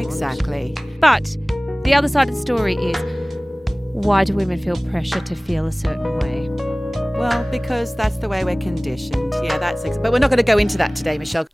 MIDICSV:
0, 0, Header, 1, 4, 480
1, 0, Start_track
1, 0, Tempo, 727273
1, 1222, Time_signature, 6, 3, 24, 8
1, 7505, End_track
2, 0, Start_track
2, 0, Title_t, "Reed electric piano"
2, 0, Program_c, 0, 4
2, 0, Control_c, 0, 64, 127
2, 0, Note_on_c, 0, 56, 49
2, 0, Note_on_c, 0, 61, 50
2, 0, Note_on_c, 0, 63, 61
2, 0, Note_on_c, 0, 66, 84
2, 0, Note_on_c, 0, 68, 83
2, 0, Note_on_c, 0, 70, 97
2, 0, Note_on_c, 0, 71, 85
2, 357, Note_off_c, 0, 71, 0
2, 476, Note_off_c, 0, 56, 0
2, 477, Note_off_c, 0, 61, 0
2, 479, Note_off_c, 0, 63, 0
2, 984, Note_off_c, 0, 70, 0
2, 984, Note_on_c, 0, 70, 81
2, 1107, Note_off_c, 0, 70, 0
2, 1108, Note_off_c, 0, 66, 0
2, 1108, Note_on_c, 0, 66, 71
2, 1226, Note_on_c, 0, 52, 51
2, 1229, Note_on_c, 0, 54, 46
2, 1230, Note_on_c, 0, 59, 44
2, 1232, Control_c, 0, 64, 0
2, 1234, Note_on_c, 0, 63, 54
2, 1237, Note_off_c, 0, 68, 0
2, 1337, Control_c, 0, 64, 127
2, 1470, Note_on_c, 0, 68, 78
2, 1476, Note_off_c, 0, 66, 0
2, 1690, Note_off_c, 0, 68, 0
2, 1708, Note_on_c, 0, 70, 82
2, 1828, Note_off_c, 0, 70, 0
2, 1829, Note_on_c, 0, 71, 89
2, 1918, Note_off_c, 0, 52, 0
2, 1919, Note_off_c, 0, 54, 0
2, 1920, Note_off_c, 0, 59, 0
2, 1921, Note_off_c, 0, 63, 0
2, 2519, Note_off_c, 0, 71, 0
2, 2666, Note_on_c, 0, 54, 47
2, 2667, Note_on_c, 0, 52, 48
2, 2671, Note_on_c, 0, 59, 48
2, 2673, Note_on_c, 0, 63, 56
2, 3358, Note_off_c, 0, 52, 0
2, 3358, Note_off_c, 0, 54, 0
2, 3360, Note_off_c, 0, 59, 0
2, 3361, Note_off_c, 0, 63, 0
2, 3866, Note_on_c, 0, 52, 51
2, 3869, Note_on_c, 0, 54, 44
2, 3871, Note_on_c, 0, 59, 42
2, 3872, Note_on_c, 0, 63, 50
2, 3874, Note_on_c, 0, 75, 97
2, 3992, Note_off_c, 0, 75, 0
2, 3993, Note_on_c, 0, 71, 81
2, 4080, Note_off_c, 0, 52, 0
2, 4082, Note_off_c, 0, 54, 0
2, 4083, Note_off_c, 0, 59, 0
2, 4084, Note_off_c, 0, 63, 0
2, 4100, Note_on_c, 0, 56, 58
2, 4103, Note_on_c, 0, 61, 50
2, 4108, Note_on_c, 0, 63, 56
2, 4111, Control_c, 0, 64, 0
2, 4208, Control_c, 0, 64, 127
2, 4353, Note_on_c, 0, 73, 92
2, 4358, Note_off_c, 0, 71, 0
2, 4420, Note_off_c, 0, 56, 0
2, 4422, Note_off_c, 0, 61, 0
2, 4425, Note_off_c, 0, 63, 0
2, 4593, Note_on_c, 0, 75, 89
2, 4595, Note_off_c, 0, 73, 0
2, 4711, Note_off_c, 0, 75, 0
2, 4715, Note_on_c, 0, 73, 79
2, 5402, Note_off_c, 0, 73, 0
2, 5550, Note_on_c, 0, 56, 54
2, 5554, Note_on_c, 0, 61, 49
2, 5558, Note_on_c, 0, 63, 61
2, 6029, Note_on_c, 0, 71, 95
2, 6149, Note_off_c, 0, 71, 0
2, 6150, Note_on_c, 0, 75, 101
2, 6240, Note_off_c, 0, 56, 0
2, 6242, Note_off_c, 0, 61, 0
2, 6244, Note_off_c, 0, 63, 0
2, 6267, Note_on_c, 0, 73, 90
2, 6270, Note_off_c, 0, 75, 0
2, 6488, Note_off_c, 0, 73, 0
2, 6511, Note_on_c, 0, 68, 71
2, 6730, Note_off_c, 0, 68, 0
2, 6991, Control_c, 0, 64, 0
2, 6992, Note_on_c, 0, 56, 46
2, 6996, Note_on_c, 0, 61, 45
2, 6999, Note_on_c, 0, 63, 53
2, 7093, Control_c, 0, 64, 127
2, 7505, Note_off_c, 0, 56, 0
2, 7505, Note_off_c, 0, 61, 0
2, 7505, Note_off_c, 0, 63, 0
2, 7505, End_track
3, 0, Start_track
3, 0, Title_t, "Fingered electric bass"
3, 0, Program_c, 1, 33
3, 0, Note_on_c, 1, 35, 111
3, 237, Note_off_c, 1, 35, 0
3, 270, Note_on_c, 1, 34, 84
3, 744, Note_on_c, 1, 32, 76
3, 754, Note_off_c, 1, 34, 0
3, 959, Note_off_c, 1, 32, 0
3, 982, Note_on_c, 1, 35, 77
3, 1198, Note_off_c, 1, 35, 0
3, 1223, Note_on_c, 1, 37, 107
3, 1676, Note_off_c, 1, 37, 0
3, 1702, Note_on_c, 1, 35, 77
3, 1918, Note_off_c, 1, 35, 0
3, 1943, Note_on_c, 1, 39, 79
3, 2396, Note_off_c, 1, 39, 0
3, 2422, Note_on_c, 1, 35, 78
3, 2638, Note_off_c, 1, 35, 0
3, 2665, Note_on_c, 1, 37, 107
3, 3117, Note_off_c, 1, 37, 0
3, 3142, Note_on_c, 1, 35, 84
3, 3596, Note_off_c, 1, 35, 0
3, 3623, Note_on_c, 1, 32, 94
3, 3839, Note_off_c, 1, 32, 0
3, 3863, Note_on_c, 1, 34, 79
3, 4079, Note_off_c, 1, 34, 0
3, 4102, Note_on_c, 1, 35, 104
3, 4556, Note_off_c, 1, 35, 0
3, 4588, Note_on_c, 1, 34, 80
3, 4801, Note_off_c, 1, 34, 0
3, 4829, Note_on_c, 1, 35, 79
3, 5279, Note_off_c, 1, 35, 0
3, 5308, Note_on_c, 1, 34, 94
3, 5521, Note_off_c, 1, 34, 0
3, 5550, Note_on_c, 1, 35, 106
3, 6000, Note_off_c, 1, 35, 0
3, 6033, Note_on_c, 1, 34, 90
3, 6481, Note_off_c, 1, 34, 0
3, 6510, Note_on_c, 1, 32, 91
3, 6722, Note_off_c, 1, 32, 0
3, 6750, Note_on_c, 1, 34, 87
3, 6962, Note_off_c, 1, 34, 0
3, 6989, Note_on_c, 1, 35, 91
3, 7439, Note_off_c, 1, 35, 0
3, 7473, Note_on_c, 1, 34, 71
3, 7505, Note_off_c, 1, 34, 0
3, 7505, End_track
4, 0, Start_track
4, 0, Title_t, "Drums"
4, 22, Note_on_c, 9, 42, 48
4, 88, Note_off_c, 9, 42, 0
4, 257, Note_on_c, 9, 42, 75
4, 266, Note_on_c, 9, 36, 91
4, 323, Note_off_c, 9, 42, 0
4, 332, Note_off_c, 9, 36, 0
4, 500, Note_on_c, 9, 42, 64
4, 507, Note_on_c, 9, 26, 114
4, 566, Note_off_c, 9, 42, 0
4, 573, Note_off_c, 9, 26, 0
4, 741, Note_on_c, 9, 42, 44
4, 807, Note_off_c, 9, 42, 0
4, 980, Note_on_c, 9, 42, 73
4, 981, Note_on_c, 9, 36, 100
4, 1046, Note_off_c, 9, 42, 0
4, 1047, Note_off_c, 9, 36, 0
4, 1220, Note_on_c, 9, 36, 86
4, 1220, Note_on_c, 9, 42, 61
4, 1286, Note_off_c, 9, 36, 0
4, 1286, Note_off_c, 9, 42, 0
4, 1463, Note_on_c, 9, 42, 54
4, 1529, Note_off_c, 9, 42, 0
4, 1698, Note_on_c, 9, 42, 72
4, 1764, Note_off_c, 9, 42, 0
4, 1937, Note_on_c, 9, 42, 65
4, 1944, Note_on_c, 9, 39, 106
4, 2003, Note_off_c, 9, 42, 0
4, 2010, Note_off_c, 9, 39, 0
4, 2180, Note_on_c, 9, 42, 44
4, 2246, Note_off_c, 9, 42, 0
4, 2419, Note_on_c, 9, 42, 69
4, 2421, Note_on_c, 9, 36, 93
4, 2485, Note_off_c, 9, 42, 0
4, 2487, Note_off_c, 9, 36, 0
4, 2658, Note_on_c, 9, 42, 63
4, 2724, Note_off_c, 9, 42, 0
4, 2902, Note_on_c, 9, 42, 55
4, 2968, Note_off_c, 9, 42, 0
4, 3134, Note_on_c, 9, 42, 82
4, 3200, Note_off_c, 9, 42, 0
4, 3377, Note_on_c, 9, 42, 67
4, 3385, Note_on_c, 9, 39, 108
4, 3443, Note_off_c, 9, 42, 0
4, 3451, Note_off_c, 9, 39, 0
4, 3620, Note_on_c, 9, 42, 44
4, 3686, Note_off_c, 9, 42, 0
4, 3861, Note_on_c, 9, 36, 102
4, 3861, Note_on_c, 9, 42, 76
4, 3927, Note_off_c, 9, 36, 0
4, 3927, Note_off_c, 9, 42, 0
4, 4100, Note_on_c, 9, 36, 94
4, 4100, Note_on_c, 9, 42, 61
4, 4166, Note_off_c, 9, 36, 0
4, 4166, Note_off_c, 9, 42, 0
4, 4344, Note_on_c, 9, 42, 48
4, 4410, Note_off_c, 9, 42, 0
4, 4577, Note_on_c, 9, 42, 72
4, 4643, Note_off_c, 9, 42, 0
4, 4820, Note_on_c, 9, 42, 69
4, 4827, Note_on_c, 9, 39, 106
4, 4886, Note_off_c, 9, 42, 0
4, 4893, Note_off_c, 9, 39, 0
4, 5066, Note_on_c, 9, 42, 45
4, 5132, Note_off_c, 9, 42, 0
4, 5305, Note_on_c, 9, 36, 101
4, 5306, Note_on_c, 9, 42, 78
4, 5371, Note_off_c, 9, 36, 0
4, 5372, Note_off_c, 9, 42, 0
4, 5544, Note_on_c, 9, 42, 64
4, 5610, Note_off_c, 9, 42, 0
4, 5788, Note_on_c, 9, 42, 54
4, 5854, Note_off_c, 9, 42, 0
4, 6024, Note_on_c, 9, 42, 76
4, 6032, Note_on_c, 9, 36, 97
4, 6090, Note_off_c, 9, 42, 0
4, 6098, Note_off_c, 9, 36, 0
4, 6265, Note_on_c, 9, 42, 73
4, 6272, Note_on_c, 9, 39, 115
4, 6331, Note_off_c, 9, 42, 0
4, 6338, Note_off_c, 9, 39, 0
4, 6506, Note_on_c, 9, 42, 44
4, 6572, Note_off_c, 9, 42, 0
4, 6746, Note_on_c, 9, 42, 77
4, 6748, Note_on_c, 9, 36, 95
4, 6812, Note_off_c, 9, 42, 0
4, 6814, Note_off_c, 9, 36, 0
4, 6986, Note_on_c, 9, 36, 85
4, 6987, Note_on_c, 9, 49, 66
4, 7052, Note_off_c, 9, 36, 0
4, 7053, Note_off_c, 9, 49, 0
4, 7233, Note_on_c, 9, 42, 47
4, 7299, Note_off_c, 9, 42, 0
4, 7465, Note_on_c, 9, 42, 72
4, 7505, Note_off_c, 9, 42, 0
4, 7505, End_track
0, 0, End_of_file